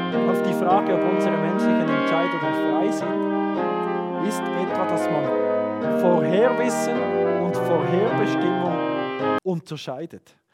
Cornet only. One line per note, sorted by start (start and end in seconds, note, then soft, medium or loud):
0.00 0.13 F4 medium
0.14 0.51 F4 medium
0.71 1.82 D#4 medium
1.87 2.16 C5 medium
2.15 2.71 A#4 medium
2.72 3.00 G4 medium
3.01 3.14 D#4 medium
3.29 3.56 G4 medium
3.56 3.85 G#4 medium
3.86 3.99 G4 medium
4.14 4.44 F4 medium
4.42 4.72 G4 medium
4.71 4.98 G#4 medium
4.99 5.29 F4 medium
5.27 6.12 D#4 medium
6.40 6.70 A#4 medium
6.69 7.25 G4 medium
7.25 7.38 E4 medium
7.53 7.83 D4 medium
7.82 8.09 F4 medium
8.10 8.40 G4 medium
8.38 8.65 F4 medium
8.66 8.93 D#4 medium
8.94 9.21 G4 medium
9.22 9.38 G#4 medium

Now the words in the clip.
auf die Frage, ob unsere menschlichen Entscheidungen frei sind, ist etwa, dass man Vorherwissen und Vorherbestimmung unterscheidet.